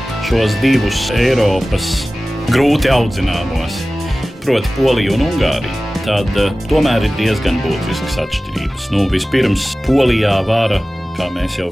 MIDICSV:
0, 0, Header, 1, 9, 480
1, 0, Start_track
1, 0, Key_signature, 0, "minor"
1, 0, Tempo, 435414
1, 1286, Time_signature, 4, 2, 24, 8
1, 12798, End_track
2, 0, Start_track
2, 0, Title_t, "Lead electric guitar"
2, 0, Program_c, 0, 29
2, 104, Note_on_c, 0, 76, 91
2, 319, Note_off_c, 0, 76, 0
2, 356, Note_on_c, 0, 81, 103
2, 1016, Note_off_c, 0, 81, 0
2, 8703, Note_on_c, 0, 72, 92
2, 9439, Note_on_c, 0, 76, 91
2, 9451, Note_off_c, 0, 72, 0
2, 9589, Note_on_c, 0, 72, 71
2, 9604, Note_off_c, 0, 76, 0
2, 9670, Note_off_c, 0, 72, 0
2, 9683, Note_on_c, 0, 74, 81
2, 10127, Note_off_c, 0, 74, 0
2, 10187, Note_on_c, 0, 72, 79
2, 10637, Note_off_c, 0, 72, 0
2, 10651, Note_on_c, 0, 72, 80
2, 10893, Note_off_c, 0, 72, 0
2, 10909, Note_on_c, 0, 76, 89
2, 11345, Note_off_c, 0, 76, 0
2, 11407, Note_on_c, 0, 74, 84
2, 11611, Note_off_c, 0, 74, 0
2, 11643, Note_on_c, 0, 72, 75
2, 12591, Note_off_c, 0, 72, 0
2, 12604, Note_on_c, 0, 72, 80
2, 12798, Note_off_c, 0, 72, 0
2, 12798, End_track
3, 0, Start_track
3, 0, Title_t, "Tonewheel organ"
3, 0, Program_c, 1, 16
3, 0, Note_on_c, 1, 60, 71
3, 0, Note_on_c, 1, 64, 78
3, 0, Note_on_c, 1, 69, 75
3, 0, Note_on_c, 1, 72, 71
3, 1258, Note_off_c, 1, 60, 0
3, 1259, Note_off_c, 1, 64, 0
3, 1261, Note_off_c, 1, 69, 0
3, 1262, Note_off_c, 1, 72, 0
3, 1306, Note_on_c, 1, 69, 74
3, 1307, Note_on_c, 1, 60, 69
3, 1309, Note_on_c, 1, 64, 76
3, 1309, Note_on_c, 1, 72, 70
3, 5089, Note_off_c, 1, 69, 0
3, 5090, Note_off_c, 1, 60, 0
3, 5091, Note_off_c, 1, 64, 0
3, 5091, Note_off_c, 1, 72, 0
3, 5121, Note_on_c, 1, 64, 70
3, 5125, Note_on_c, 1, 72, 73
3, 5127, Note_on_c, 1, 60, 73
3, 5134, Note_on_c, 1, 69, 75
3, 8916, Note_off_c, 1, 64, 0
3, 8917, Note_off_c, 1, 72, 0
3, 8919, Note_off_c, 1, 60, 0
3, 8922, Note_off_c, 1, 69, 0
3, 12798, End_track
4, 0, Start_track
4, 0, Title_t, "Overdriven electric guitar"
4, 0, Program_c, 2, 29
4, 0, Note_on_c, 2, 45, 92
4, 0, Note_on_c, 2, 52, 92
4, 0, Note_on_c, 2, 60, 100
4, 0, Note_on_c, 2, 64, 106
4, 0, Note_on_c, 2, 69, 108
4, 288, Note_off_c, 2, 45, 0
4, 296, Note_off_c, 2, 52, 0
4, 301, Note_on_c, 2, 45, 72
4, 307, Note_off_c, 2, 60, 0
4, 309, Note_on_c, 2, 52, 83
4, 310, Note_off_c, 2, 64, 0
4, 314, Note_off_c, 2, 69, 0
4, 320, Note_on_c, 2, 60, 77
4, 324, Note_on_c, 2, 64, 81
4, 330, Note_on_c, 2, 69, 78
4, 1258, Note_off_c, 2, 45, 0
4, 1262, Note_off_c, 2, 52, 0
4, 1268, Note_off_c, 2, 60, 0
4, 1270, Note_off_c, 2, 64, 0
4, 1273, Note_off_c, 2, 69, 0
4, 12798, End_track
5, 0, Start_track
5, 0, Title_t, "Overdriven electric guitar"
5, 0, Program_c, 3, 29
5, 105, Note_on_c, 3, 45, 83
5, 110, Note_on_c, 3, 52, 81
5, 112, Note_on_c, 3, 57, 96
5, 337, Note_off_c, 3, 45, 0
5, 339, Note_off_c, 3, 52, 0
5, 348, Note_off_c, 3, 57, 0
5, 350, Note_on_c, 3, 45, 100
5, 353, Note_on_c, 3, 52, 91
5, 361, Note_on_c, 3, 57, 107
5, 575, Note_off_c, 3, 45, 0
5, 578, Note_off_c, 3, 52, 0
5, 587, Note_off_c, 3, 57, 0
5, 588, Note_on_c, 3, 45, 80
5, 591, Note_on_c, 3, 52, 90
5, 601, Note_on_c, 3, 57, 93
5, 807, Note_off_c, 3, 45, 0
5, 819, Note_off_c, 3, 52, 0
5, 821, Note_on_c, 3, 45, 95
5, 822, Note_off_c, 3, 57, 0
5, 835, Note_on_c, 3, 57, 106
5, 1044, Note_off_c, 3, 45, 0
5, 1057, Note_on_c, 3, 45, 84
5, 1058, Note_off_c, 3, 57, 0
5, 1060, Note_on_c, 3, 52, 92
5, 1071, Note_on_c, 3, 57, 91
5, 1277, Note_off_c, 3, 45, 0
5, 1278, Note_off_c, 3, 52, 0
5, 1284, Note_off_c, 3, 57, 0
5, 12798, End_track
6, 0, Start_track
6, 0, Title_t, "Overdriven electric guitar"
6, 0, Program_c, 4, 29
6, 0, Note_on_c, 4, 45, 100
6, 0, Note_on_c, 4, 52, 89
6, 81, Note_on_c, 4, 69, 67
6, 99, Note_on_c, 4, 64, 62
6, 114, Note_on_c, 4, 60, 59
6, 326, Note_off_c, 4, 45, 0
6, 330, Note_off_c, 4, 52, 0
6, 555, Note_off_c, 4, 69, 0
6, 568, Note_on_c, 4, 69, 69
6, 574, Note_off_c, 4, 64, 0
6, 587, Note_on_c, 4, 64, 67
6, 592, Note_off_c, 4, 60, 0
6, 605, Note_on_c, 4, 60, 56
6, 801, Note_on_c, 4, 52, 75
6, 803, Note_off_c, 4, 60, 0
6, 816, Note_off_c, 4, 64, 0
6, 816, Note_on_c, 4, 60, 78
6, 824, Note_off_c, 4, 69, 0
6, 829, Note_on_c, 4, 64, 80
6, 837, Note_on_c, 4, 69, 83
6, 1269, Note_off_c, 4, 52, 0
6, 1276, Note_off_c, 4, 60, 0
6, 1281, Note_on_c, 4, 45, 104
6, 1283, Note_off_c, 4, 64, 0
6, 1287, Note_off_c, 4, 69, 0
6, 1633, Note_off_c, 4, 45, 0
6, 1646, Note_on_c, 4, 45, 64
6, 1837, Note_off_c, 4, 45, 0
6, 1891, Note_on_c, 4, 52, 98
6, 2120, Note_off_c, 4, 52, 0
6, 2135, Note_on_c, 4, 50, 100
6, 2242, Note_off_c, 4, 50, 0
6, 2247, Note_on_c, 4, 45, 71
6, 2357, Note_off_c, 4, 45, 0
6, 2370, Note_on_c, 4, 45, 101
6, 2715, Note_off_c, 4, 45, 0
6, 2719, Note_on_c, 4, 52, 103
6, 2832, Note_off_c, 4, 52, 0
6, 2836, Note_on_c, 4, 45, 70
6, 2947, Note_off_c, 4, 45, 0
6, 2960, Note_on_c, 4, 45, 71
6, 3074, Note_on_c, 4, 43, 96
6, 3081, Note_off_c, 4, 45, 0
6, 3311, Note_off_c, 4, 43, 0
6, 3319, Note_on_c, 4, 45, 72
6, 3512, Note_off_c, 4, 45, 0
6, 3554, Note_on_c, 4, 45, 96
6, 3899, Note_off_c, 4, 45, 0
6, 3904, Note_on_c, 4, 50, 98
6, 4025, Note_off_c, 4, 50, 0
6, 4028, Note_on_c, 4, 55, 100
6, 4135, Note_on_c, 4, 52, 107
6, 4147, Note_off_c, 4, 55, 0
6, 4499, Note_off_c, 4, 52, 0
6, 4505, Note_on_c, 4, 48, 105
6, 4625, Note_off_c, 4, 48, 0
6, 5105, Note_on_c, 4, 45, 105
6, 5463, Note_off_c, 4, 45, 0
6, 5488, Note_on_c, 4, 45, 76
6, 5674, Note_off_c, 4, 45, 0
6, 5717, Note_on_c, 4, 52, 101
6, 5948, Note_off_c, 4, 52, 0
6, 5957, Note_on_c, 4, 50, 106
6, 6068, Note_off_c, 4, 50, 0
6, 6078, Note_on_c, 4, 45, 73
6, 6185, Note_off_c, 4, 45, 0
6, 6198, Note_on_c, 4, 45, 110
6, 6548, Note_off_c, 4, 45, 0
6, 6556, Note_on_c, 4, 52, 99
6, 6667, Note_off_c, 4, 52, 0
6, 6687, Note_on_c, 4, 45, 74
6, 6787, Note_off_c, 4, 45, 0
6, 6800, Note_on_c, 4, 45, 66
6, 6916, Note_off_c, 4, 45, 0
6, 6920, Note_on_c, 4, 43, 95
6, 7149, Note_off_c, 4, 43, 0
6, 7161, Note_on_c, 4, 45, 77
6, 7348, Note_off_c, 4, 45, 0
6, 7391, Note_on_c, 4, 45, 99
6, 7743, Note_off_c, 4, 45, 0
6, 7755, Note_on_c, 4, 50, 100
6, 7866, Note_off_c, 4, 50, 0
6, 7883, Note_on_c, 4, 55, 102
6, 7990, Note_off_c, 4, 55, 0
6, 7999, Note_on_c, 4, 48, 99
6, 8228, Note_off_c, 4, 48, 0
6, 8248, Note_on_c, 4, 45, 93
6, 8352, Note_off_c, 4, 45, 0
6, 8358, Note_on_c, 4, 48, 99
6, 8465, Note_off_c, 4, 48, 0
6, 8469, Note_on_c, 4, 45, 109
6, 8703, Note_off_c, 4, 45, 0
6, 8711, Note_on_c, 4, 50, 96
6, 8945, Note_off_c, 4, 50, 0
6, 12798, End_track
7, 0, Start_track
7, 0, Title_t, "Picked electric bass"
7, 0, Program_c, 5, 34
7, 91, Note_on_c, 5, 33, 92
7, 240, Note_off_c, 5, 33, 0
7, 336, Note_on_c, 5, 28, 89
7, 484, Note_off_c, 5, 28, 0
7, 576, Note_on_c, 5, 33, 87
7, 724, Note_off_c, 5, 33, 0
7, 814, Note_on_c, 5, 33, 87
7, 962, Note_off_c, 5, 33, 0
7, 1052, Note_on_c, 5, 31, 83
7, 1201, Note_off_c, 5, 31, 0
7, 1293, Note_on_c, 5, 33, 86
7, 1624, Note_off_c, 5, 33, 0
7, 1645, Note_on_c, 5, 33, 83
7, 1868, Note_off_c, 5, 33, 0
7, 1893, Note_on_c, 5, 40, 89
7, 2112, Note_off_c, 5, 40, 0
7, 2136, Note_on_c, 5, 38, 94
7, 2242, Note_off_c, 5, 38, 0
7, 2252, Note_on_c, 5, 33, 79
7, 2360, Note_off_c, 5, 33, 0
7, 2376, Note_on_c, 5, 33, 96
7, 2705, Note_off_c, 5, 33, 0
7, 2733, Note_on_c, 5, 40, 93
7, 2837, Note_off_c, 5, 40, 0
7, 2844, Note_on_c, 5, 33, 73
7, 2955, Note_off_c, 5, 33, 0
7, 2971, Note_on_c, 5, 33, 80
7, 3079, Note_off_c, 5, 33, 0
7, 3089, Note_on_c, 5, 31, 93
7, 3309, Note_off_c, 5, 31, 0
7, 3326, Note_on_c, 5, 33, 80
7, 3547, Note_off_c, 5, 33, 0
7, 3566, Note_on_c, 5, 33, 97
7, 3898, Note_off_c, 5, 33, 0
7, 3920, Note_on_c, 5, 38, 98
7, 4032, Note_off_c, 5, 38, 0
7, 4046, Note_on_c, 5, 43, 97
7, 4155, Note_off_c, 5, 43, 0
7, 4171, Note_on_c, 5, 40, 97
7, 4500, Note_off_c, 5, 40, 0
7, 4533, Note_on_c, 5, 36, 90
7, 4638, Note_off_c, 5, 36, 0
7, 5129, Note_on_c, 5, 33, 94
7, 5457, Note_off_c, 5, 33, 0
7, 5488, Note_on_c, 5, 33, 87
7, 5705, Note_off_c, 5, 33, 0
7, 5732, Note_on_c, 5, 40, 95
7, 5947, Note_off_c, 5, 40, 0
7, 5972, Note_on_c, 5, 38, 97
7, 6076, Note_off_c, 5, 38, 0
7, 6090, Note_on_c, 5, 33, 78
7, 6194, Note_off_c, 5, 33, 0
7, 6202, Note_on_c, 5, 33, 95
7, 6532, Note_off_c, 5, 33, 0
7, 6567, Note_on_c, 5, 40, 91
7, 6672, Note_off_c, 5, 40, 0
7, 6677, Note_on_c, 5, 33, 78
7, 6787, Note_off_c, 5, 33, 0
7, 6809, Note_on_c, 5, 33, 79
7, 6913, Note_off_c, 5, 33, 0
7, 6921, Note_on_c, 5, 31, 93
7, 7140, Note_off_c, 5, 31, 0
7, 7160, Note_on_c, 5, 33, 76
7, 7379, Note_off_c, 5, 33, 0
7, 7397, Note_on_c, 5, 33, 98
7, 7729, Note_off_c, 5, 33, 0
7, 7758, Note_on_c, 5, 38, 100
7, 7866, Note_off_c, 5, 38, 0
7, 7885, Note_on_c, 5, 43, 99
7, 7985, Note_off_c, 5, 43, 0
7, 7992, Note_on_c, 5, 36, 92
7, 8215, Note_off_c, 5, 36, 0
7, 8234, Note_on_c, 5, 33, 85
7, 8344, Note_off_c, 5, 33, 0
7, 8352, Note_on_c, 5, 36, 87
7, 8463, Note_off_c, 5, 36, 0
7, 8469, Note_on_c, 5, 33, 87
7, 8693, Note_off_c, 5, 33, 0
7, 8716, Note_on_c, 5, 38, 89
7, 8938, Note_off_c, 5, 38, 0
7, 8950, Note_on_c, 5, 33, 81
7, 9063, Note_off_c, 5, 33, 0
7, 9189, Note_on_c, 5, 31, 80
7, 9415, Note_off_c, 5, 31, 0
7, 9431, Note_on_c, 5, 39, 78
7, 9536, Note_off_c, 5, 39, 0
7, 9542, Note_on_c, 5, 36, 81
7, 9996, Note_off_c, 5, 36, 0
7, 10029, Note_on_c, 5, 38, 80
7, 10369, Note_off_c, 5, 38, 0
7, 10393, Note_on_c, 5, 33, 83
7, 10508, Note_off_c, 5, 33, 0
7, 10519, Note_on_c, 5, 38, 74
7, 11080, Note_off_c, 5, 38, 0
7, 11116, Note_on_c, 5, 40, 84
7, 11231, Note_off_c, 5, 40, 0
7, 11243, Note_on_c, 5, 33, 74
7, 11355, Note_off_c, 5, 33, 0
7, 11365, Note_on_c, 5, 38, 81
7, 11477, Note_off_c, 5, 38, 0
7, 11491, Note_on_c, 5, 33, 69
7, 11600, Note_off_c, 5, 33, 0
7, 11848, Note_on_c, 5, 40, 78
7, 12296, Note_off_c, 5, 40, 0
7, 12326, Note_on_c, 5, 33, 69
7, 12440, Note_off_c, 5, 33, 0
7, 12571, Note_on_c, 5, 33, 82
7, 12795, Note_off_c, 5, 33, 0
7, 12798, End_track
8, 0, Start_track
8, 0, Title_t, "Muted picked electric bass strokes"
8, 9083, Note_on_c, 9, 29, 34
8, 9193, Note_off_c, 9, 29, 0
8, 11606, Note_on_c, 9, 29, 35
8, 11716, Note_off_c, 9, 29, 0
8, 12450, Note_on_c, 9, 29, 36
8, 12561, Note_off_c, 9, 29, 0
8, 12798, End_track
9, 0, Start_track
9, 0, Title_t, "Drums"
9, 86, Note_on_c, 9, 54, 82
9, 105, Note_on_c, 9, 51, 71
9, 196, Note_off_c, 9, 54, 0
9, 215, Note_off_c, 9, 51, 0
9, 334, Note_on_c, 9, 36, 114
9, 336, Note_on_c, 9, 54, 29
9, 339, Note_on_c, 9, 51, 92
9, 444, Note_off_c, 9, 36, 0
9, 446, Note_off_c, 9, 54, 0
9, 450, Note_off_c, 9, 51, 0
9, 570, Note_on_c, 9, 54, 28
9, 575, Note_on_c, 9, 51, 67
9, 680, Note_off_c, 9, 54, 0
9, 685, Note_off_c, 9, 51, 0
9, 707, Note_on_c, 9, 38, 30
9, 803, Note_on_c, 9, 54, 107
9, 812, Note_on_c, 9, 51, 93
9, 817, Note_off_c, 9, 38, 0
9, 820, Note_on_c, 9, 38, 113
9, 914, Note_off_c, 9, 54, 0
9, 922, Note_off_c, 9, 51, 0
9, 931, Note_off_c, 9, 38, 0
9, 932, Note_on_c, 9, 36, 73
9, 1042, Note_off_c, 9, 36, 0
9, 1051, Note_on_c, 9, 36, 80
9, 1051, Note_on_c, 9, 54, 75
9, 1055, Note_on_c, 9, 51, 70
9, 1161, Note_off_c, 9, 36, 0
9, 1161, Note_off_c, 9, 54, 0
9, 1166, Note_off_c, 9, 51, 0
9, 1290, Note_on_c, 9, 36, 102
9, 1291, Note_on_c, 9, 49, 108
9, 1400, Note_off_c, 9, 36, 0
9, 1402, Note_off_c, 9, 49, 0
9, 1533, Note_on_c, 9, 42, 73
9, 1643, Note_off_c, 9, 42, 0
9, 1774, Note_on_c, 9, 42, 91
9, 1783, Note_on_c, 9, 38, 104
9, 1885, Note_off_c, 9, 42, 0
9, 1891, Note_on_c, 9, 36, 107
9, 1893, Note_off_c, 9, 38, 0
9, 2002, Note_off_c, 9, 36, 0
9, 2023, Note_on_c, 9, 42, 73
9, 2132, Note_on_c, 9, 36, 110
9, 2133, Note_off_c, 9, 42, 0
9, 2242, Note_off_c, 9, 36, 0
9, 2266, Note_on_c, 9, 42, 97
9, 2376, Note_off_c, 9, 42, 0
9, 2498, Note_on_c, 9, 42, 70
9, 2608, Note_off_c, 9, 42, 0
9, 2729, Note_on_c, 9, 42, 97
9, 2738, Note_on_c, 9, 38, 105
9, 2839, Note_off_c, 9, 42, 0
9, 2848, Note_off_c, 9, 38, 0
9, 2862, Note_on_c, 9, 38, 34
9, 2972, Note_off_c, 9, 38, 0
9, 2975, Note_on_c, 9, 42, 61
9, 2984, Note_on_c, 9, 38, 29
9, 3085, Note_off_c, 9, 42, 0
9, 3088, Note_on_c, 9, 36, 99
9, 3094, Note_off_c, 9, 38, 0
9, 3198, Note_off_c, 9, 36, 0
9, 3207, Note_on_c, 9, 36, 90
9, 3215, Note_on_c, 9, 42, 86
9, 3317, Note_off_c, 9, 36, 0
9, 3325, Note_off_c, 9, 42, 0
9, 3454, Note_on_c, 9, 42, 70
9, 3564, Note_off_c, 9, 42, 0
9, 3564, Note_on_c, 9, 36, 98
9, 3674, Note_off_c, 9, 36, 0
9, 3677, Note_on_c, 9, 42, 84
9, 3686, Note_on_c, 9, 38, 100
9, 3787, Note_off_c, 9, 42, 0
9, 3796, Note_off_c, 9, 38, 0
9, 3922, Note_on_c, 9, 42, 69
9, 3923, Note_on_c, 9, 36, 114
9, 4032, Note_off_c, 9, 42, 0
9, 4033, Note_off_c, 9, 36, 0
9, 4059, Note_on_c, 9, 38, 33
9, 4169, Note_off_c, 9, 38, 0
9, 4173, Note_on_c, 9, 42, 89
9, 4284, Note_off_c, 9, 42, 0
9, 4409, Note_on_c, 9, 42, 67
9, 4519, Note_off_c, 9, 42, 0
9, 4528, Note_on_c, 9, 36, 98
9, 4638, Note_off_c, 9, 36, 0
9, 4659, Note_on_c, 9, 42, 89
9, 4668, Note_on_c, 9, 38, 106
9, 4769, Note_off_c, 9, 42, 0
9, 4778, Note_off_c, 9, 38, 0
9, 4790, Note_on_c, 9, 38, 34
9, 4892, Note_on_c, 9, 42, 68
9, 4901, Note_off_c, 9, 38, 0
9, 5003, Note_off_c, 9, 42, 0
9, 5128, Note_on_c, 9, 36, 109
9, 5131, Note_on_c, 9, 42, 92
9, 5238, Note_off_c, 9, 36, 0
9, 5241, Note_off_c, 9, 42, 0
9, 5374, Note_on_c, 9, 42, 80
9, 5484, Note_off_c, 9, 42, 0
9, 5619, Note_on_c, 9, 42, 99
9, 5627, Note_on_c, 9, 38, 97
9, 5729, Note_off_c, 9, 42, 0
9, 5729, Note_on_c, 9, 36, 100
9, 5738, Note_off_c, 9, 38, 0
9, 5839, Note_off_c, 9, 36, 0
9, 5858, Note_on_c, 9, 42, 77
9, 5968, Note_off_c, 9, 42, 0
9, 5968, Note_on_c, 9, 36, 108
9, 5980, Note_on_c, 9, 38, 34
9, 6078, Note_off_c, 9, 36, 0
9, 6086, Note_on_c, 9, 42, 100
9, 6090, Note_off_c, 9, 38, 0
9, 6196, Note_off_c, 9, 42, 0
9, 6325, Note_on_c, 9, 42, 71
9, 6435, Note_off_c, 9, 42, 0
9, 6558, Note_on_c, 9, 42, 97
9, 6567, Note_on_c, 9, 38, 112
9, 6669, Note_off_c, 9, 42, 0
9, 6677, Note_off_c, 9, 38, 0
9, 6802, Note_on_c, 9, 42, 68
9, 6913, Note_off_c, 9, 42, 0
9, 6918, Note_on_c, 9, 36, 106
9, 7029, Note_off_c, 9, 36, 0
9, 7034, Note_on_c, 9, 42, 96
9, 7039, Note_on_c, 9, 36, 100
9, 7144, Note_off_c, 9, 42, 0
9, 7149, Note_off_c, 9, 36, 0
9, 7277, Note_on_c, 9, 42, 69
9, 7387, Note_off_c, 9, 42, 0
9, 7397, Note_on_c, 9, 36, 103
9, 7507, Note_off_c, 9, 36, 0
9, 7521, Note_on_c, 9, 42, 87
9, 7530, Note_on_c, 9, 38, 99
9, 7631, Note_off_c, 9, 42, 0
9, 7640, Note_off_c, 9, 38, 0
9, 7756, Note_on_c, 9, 36, 100
9, 7762, Note_on_c, 9, 42, 71
9, 7867, Note_off_c, 9, 36, 0
9, 7873, Note_off_c, 9, 42, 0
9, 8000, Note_on_c, 9, 42, 96
9, 8110, Note_off_c, 9, 42, 0
9, 8233, Note_on_c, 9, 36, 99
9, 8234, Note_on_c, 9, 42, 69
9, 8343, Note_off_c, 9, 36, 0
9, 8344, Note_off_c, 9, 42, 0
9, 8488, Note_on_c, 9, 38, 64
9, 8599, Note_off_c, 9, 38, 0
9, 8605, Note_on_c, 9, 38, 65
9, 8715, Note_off_c, 9, 38, 0
9, 8723, Note_on_c, 9, 38, 81
9, 8834, Note_off_c, 9, 38, 0
9, 8841, Note_on_c, 9, 38, 88
9, 8946, Note_on_c, 9, 36, 90
9, 8948, Note_on_c, 9, 42, 56
9, 8951, Note_off_c, 9, 38, 0
9, 9056, Note_off_c, 9, 36, 0
9, 9058, Note_off_c, 9, 42, 0
9, 9189, Note_on_c, 9, 36, 97
9, 9299, Note_off_c, 9, 36, 0
9, 9430, Note_on_c, 9, 42, 54
9, 9438, Note_on_c, 9, 38, 94
9, 9540, Note_off_c, 9, 42, 0
9, 9544, Note_on_c, 9, 36, 86
9, 9549, Note_off_c, 9, 38, 0
9, 9654, Note_off_c, 9, 36, 0
9, 9905, Note_on_c, 9, 42, 55
9, 10016, Note_off_c, 9, 42, 0
9, 10028, Note_on_c, 9, 36, 90
9, 10138, Note_off_c, 9, 36, 0
9, 10391, Note_on_c, 9, 42, 53
9, 10399, Note_on_c, 9, 38, 91
9, 10501, Note_off_c, 9, 42, 0
9, 10510, Note_off_c, 9, 38, 0
9, 10511, Note_on_c, 9, 36, 94
9, 10622, Note_off_c, 9, 36, 0
9, 10874, Note_on_c, 9, 36, 93
9, 10876, Note_on_c, 9, 42, 53
9, 10985, Note_off_c, 9, 36, 0
9, 10987, Note_off_c, 9, 42, 0
9, 11116, Note_on_c, 9, 36, 93
9, 11226, Note_off_c, 9, 36, 0
9, 11358, Note_on_c, 9, 42, 49
9, 11367, Note_on_c, 9, 38, 90
9, 11468, Note_off_c, 9, 42, 0
9, 11477, Note_off_c, 9, 38, 0
9, 11840, Note_on_c, 9, 42, 51
9, 11841, Note_on_c, 9, 36, 89
9, 11950, Note_off_c, 9, 42, 0
9, 11951, Note_off_c, 9, 36, 0
9, 12323, Note_on_c, 9, 42, 54
9, 12332, Note_on_c, 9, 38, 95
9, 12433, Note_off_c, 9, 42, 0
9, 12442, Note_off_c, 9, 38, 0
9, 12568, Note_on_c, 9, 36, 84
9, 12678, Note_off_c, 9, 36, 0
9, 12798, End_track
0, 0, End_of_file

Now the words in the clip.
šos divus Eiropas grūti audzināmos, proti, Poliju un Ungāriju, tad uh, tomēr ir diezgan būtiskas atšķirības. Nu, vispirms, Polijā vara, kā mēs jau